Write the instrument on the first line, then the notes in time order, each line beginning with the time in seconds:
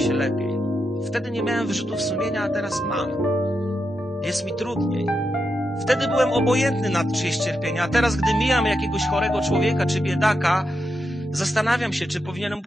tine electric piano
Already playing: D#4 C5 D#5
0.03 G#2 G#3 C4 F4 F#4 A#4
1.36 A#3 D4 F#4 G#4 C5
1.93 D#5
2.18 D5
2.72 C5
2.98 A#4
3.18 G2 G3 A#3 F4 A4
3.24 D5
3.98 D5
4.24 C5
4.50 A#4
4.75 G#2 F3 B3 D4 G#4
5.08 G5
5.34 F5
5.88 E5
6.12 D5
6.35 A2 G3 C4 D#4 A4
6.39 G5
7.14 D#5
7.40 D5
7.66 C5
7.91 D2 D3 F#3 C4 D#4
8.23 A5
8.50 G5
9.01 F#5
9.29 D#5
9.47 G2 D3 A#3 C4 F4
9.52 A4 F5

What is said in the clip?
się lepiej. Wtedy nie miałem wyrzutów sumienia, a teraz mam. Jest mi trudniej. Wtedy byłem obojętny nad czyjeś cierpienia, a teraz, gdy mijam jakiegoś chorego człowieka czy biedaka, zastanawiam się, czy powinienem.